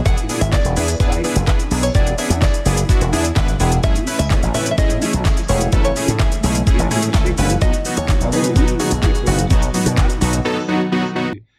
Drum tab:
HH |-xox-xox-xox-xox|-xox-xox-xox-xox|-xox-xox-xox-xox|-xox-xox-xox-xox|
SH |xxxxxxxxxxxxxxxx|xxxxxxxxxxxxxxxx|xxxxxxxxxxxxxxxx|xxxxxxxxxxxxxxxx|
CP |----x-------x---|----x-------x---|----x-------x---|----x-------x---|
SD |----o-------o---|----o-------o---|----o-------o---|----o-------o---|
BD |o---o---o---o---|o---o---o---o---|o---o---o---o---|o---o---o---o---|

HH |-xox-xox-xox-xox|-xox-xox--------|
SH |xxxxxxxxxxxxxxxx|xxxxxxxx--------|
CP |----x-------x---|----x-----------|
SD |----o-------o---|----o-----------|
BD |o---o---o---o---|o---o-----------|